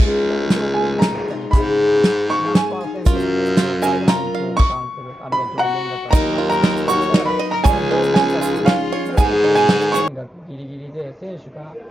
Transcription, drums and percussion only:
0.00 kick medium
0.50 snare medium
0.50 closed hi-hat soft
1.02 snare medium
1.02 closed hi-hat medium
1.53 kick medium
1.53 closed hi-hat medium
2.04 snare medium
2.04 closed hi-hat soft
2.55 snare medium
2.55 closed hi-hat medium
3.05 kick loud
3.05 closed hi-hat medium
3.05 shaker medium
3.19 shaker soft
3.46 shaker soft
3.57 snare medium
3.57 closed hi-hat medium
3.57 shaker soft
3.83 shaker medium
4.08 snare medium
4.08 closed hi-hat medium
4.59 kick medium
4.59 crash medium
6.12 kick loud
6.12 crash medium
6.12 shaker medium
6.52 shaker soft
6.63 snare medium
6.63 ride medium
6.77 shaker soft
6.89 shaker medium
7.02 shaker soft
7.14 snare medium
7.14 ride medium
7.39 ride medium
7.65 kick loud
7.65 ride medium
7.65 shaker loud
8.03 shaker soft
8.16 snare medium
8.16 ride medium
8.29 shaker soft
8.42 shaker medium
8.55 shaker soft
8.67 snare medium
8.67 ride medium
8.92 ride medium
9.05 shaker soft
9.18 kick loud
9.18 ride medium
9.18 shaker medium
9.56 shaker soft
9.69 snare medium
9.69 ride medium
9.81 shaker soft
9.95 shaker medium

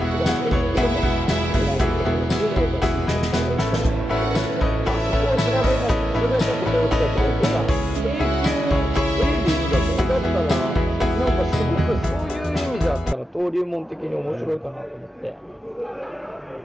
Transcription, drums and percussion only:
0.00 ride medium
0.14 ride soft
0.25 snare loud
0.25 ride medium
0.25 tambourine medium
0.39 ride soft
0.51 kick medium
0.51 ride medium
0.65 ride soft
0.77 kick medium
0.77 ride medium
0.91 ride soft
1.02 kick medium
1.02 ride medium
1.17 ride soft
1.28 snare loud
1.28 ride medium
1.28 tambourine medium
1.43 ride soft
1.54 kick medium
1.54 open hi-hat medium
1.54 ride medium
1.68 ride soft
1.79 kick loud
1.79 hi-hat pedal medium
1.79 ride medium
1.94 ride soft
2.05 ride medium
2.20 ride soft
2.30 snare loud
2.30 ride medium
2.30 tambourine medium
2.44 ride soft
2.56 kick medium
2.56 ride soft
2.71 ride soft
2.82 kick medium
2.82 snare medium
3.08 snare medium
3.22 snare medium
3.33 snare medium
3.33 tambourine medium
3.59 snare loud
3.73 snare medium
3.84 kick loud
3.84 hi-hat pedal medium
3.84 ride medium
4.10 ride medium
4.25 ride soft
4.35 snare loud
4.35 tambourine loud
4.61 kick loud
4.61 ride medium
4.76 ride soft
4.87 kick medium
5.13 kick medium
5.13 ride medium
5.28 ride soft
5.38 snare loud
5.38 ride medium
5.38 tambourine medium
5.53 ride soft
5.64 kick loud
5.64 snare soft
5.64 open hi-hat medium
5.64 ride medium
5.78 ride soft
5.89 kick loud
5.89 hi-hat pedal medium
5.89 ride medium
6.15 ride medium
6.30 ride soft
6.39 snare loud
6.39 ride medium
6.39 tambourine medium
6.55 ride soft
6.67 ride medium
6.80 ride soft
6.92 kick medium
6.92 ride medium
7.06 ride soft
7.18 kick medium
7.18 ride medium
7.32 ride soft
7.43 snare loud
7.43 ride medium
7.43 tambourine medium
7.69 kick loud
7.69 snare soft
7.69 open hi-hat medium
7.69 ride medium
7.83 ride soft
7.95 hi-hat pedal medium
7.95 ride medium
8.09 ride soft
8.20 ride medium
8.35 ride soft
8.44 snare loud
8.44 ride medium
8.44 tambourine medium
8.59 ride soft
8.71 kick loud
8.71 ride medium
8.85 ride soft
8.97 kick medium
8.97 ride medium
9.11 ride soft
9.22 kick medium
9.22 ride medium
9.37 ride soft
9.47 snare loud
9.47 ride medium
9.47 tambourine medium
9.62 ride soft
9.73 kick medium
9.73 open hi-hat medium
9.73 ride medium
9.88 ride soft
9.99 kick loud
9.99 hi-hat pedal medium
9.99 ride medium
10.14 ride soft
10.24 ride medium
10.39 ride soft
10.49 snare loud
10.49 ride medium
10.49 tambourine medium
10.75 kick medium
10.75 ride soft
10.90 ride soft
11.01 kick medium
11.01 ride medium
11.27 kick medium
11.27 ride medium
11.42 ride soft
11.53 high tom medium
11.53 tambourine medium
11.78 mid tom loud
11.93 floor tom medium
12.04 kick medium
12.04 closed hi-hat medium
12.19 closed hi-hat soft
12.30 closed hi-hat medium
12.44 closed hi-hat soft
12.55 snare medium
12.81 kick medium
12.81 closed hi-hat soft
12.95 closed hi-hat soft
13.06 kick medium
13.06 closed hi-hat medium

